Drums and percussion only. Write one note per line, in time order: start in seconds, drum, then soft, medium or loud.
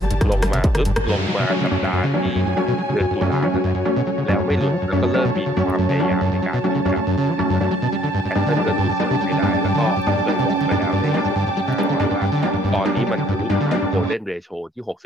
0.11 closed hi-hat medium
0.21 kick loud
0.21 cross-stick medium
0.21 closed hi-hat medium
0.32 closed hi-hat medium
0.42 cross-stick loud
0.42 open hi-hat loud
0.53 closed hi-hat medium
0.64 kick loud
0.64 closed hi-hat medium
0.75 cross-stick medium
0.75 closed hi-hat medium
0.85 open hi-hat medium
0.96 cross-stick loud
0.96 closed hi-hat medium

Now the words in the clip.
ลงมาปุ๊บลงมาสัปดาห์ที่เดือนตุลานั่นแหละแล้วไม่หลุดแล้วก็เริ่มมีความพยายามในการดีดกลับขึ้นมาแพทเทิร์นก็ดูสวยใช้ได้ แล้วก็ เคยบอกไปแล้วใน S&P 500 ว่า ตอนนี้มันทะลุผ่าน Golden Ratio ที่